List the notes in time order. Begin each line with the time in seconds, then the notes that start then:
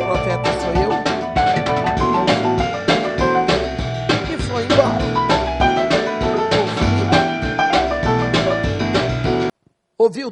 Already playing: A1
0.00 B3 F#4 D5 F#5 A5
0.14 B1 A2 D5 F#5 A5, kick, snare, closed hi-hat
0.29 D5 F#5 B5, closed hi-hat
0.44 C2 D3 A3 B3 F#4 D5 F#5 A5, snare, closed hi-hat
0.59 B3 F#4 D5 F#5 A5, snare, closed hi-hat
0.75 D2 D3 D5 F#5 A5, kick, closed hi-hat
0.90 D5 F#5 A5, snare, closed hi-hat
1.05 E2 D3 A3 B3 F#4 D5 F#5 A5, snare, closed hi-hat
1.21 B3 F#4 D5 F#5 B5, closed hi-hat
1.36 F#2 A2 D5 F#5 A5, kick, snare
1.46 snare
1.53 D5 F#5 A5, high tom
1.66 E2 D3 A3 B3 F#4 D5 F#5 B5, mid tom
1.76 mid tom
1.81 B3 F#4 D5 F#5 A5
1.86 floor tom
1.97 D2 D3 E3 F#3 B3 C6, kick, ride
2.12 A5, snare, ride
2.27 A2 D3 A3 B3 F#4 F5, snare, ride
2.42 E3 F#3 B3 F#4 A5, ride
2.58 F#2 A2 F5, kick, snare, ride
2.73 D5, ride
2.88 E2 D3 A3 B3 F#4 F5, snare, ride
3.03 B3 F#4 D5, snare, ride
3.18 D2 D3 E3 F#3 B3 C5, kick, ride
3.33 F#5, ride
3.47 C2 D3 A3 B3 F#4, snare, ride
3.63 B3 F#4, ride
3.78 B1 E3, kick, snare, ride
3.94 ride
4.09 A1 F#3, snare, ride
4.24 kick, snare, ride
4.39 G1 G3, kick, ride
4.55 snare, ride
4.70 A1 G3 B3 E4, snare, ride
4.84 E3 A3 B3 E4, ride
4.99 B1 D3, kick, ride
5.14 B5, ride
5.29 C2 G3 B3 E4 A5, snare, ride
5.44 B3 E4 G#5, ride
5.60 D2 D3 E3 F#3 B3 G5, kick, ride
5.76 E5, snare, ride
5.90 E2 D3 A3 B3 F#4 D5, snare, ride
6.06 B4, ride
6.21 F#2 E3 F#3 B3 A4, kick, snare, ride
6.33 G#4, ride
6.38 A4
6.51 A2 F#3, snare, ride
6.66 snare
6.76 E3, snare
6.81 G2 G3 A3 B3, kick, ride
6.97 snare, ride
7.08 E2 G3 F#5, snare, ride
7.13 B3 E4 G5
7.26 B3 E4, ride
7.42 D2 D3, kick, snare, ride
7.58 G5, muted upright bass stroke, ride
7.70 C2 G3 B3 F5, snare, ride
7.75 E4 F#5
7.87 B3 E4 D5, ride
8.03 B1 E3 G3 A3 B3 A4, kick, ride
8.18 D5, snare, ride
8.33 A1 G3 B3 E4, snare, ride
8.46 E4 C#5, ride
8.50 B3 D5
8.63 G1 D3, kick, ride
8.79 E3 A3 B3, ride
8.93 B1 G3 B3 E4, snare, ride
9.09 B3 E4, kick, ride
9.24 D2 D3 E3 F#3 B3, kick, ride
9.39 snare, ride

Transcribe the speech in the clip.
profeta sou eu? Não vou. E foi embora. Ouviu. Ouviu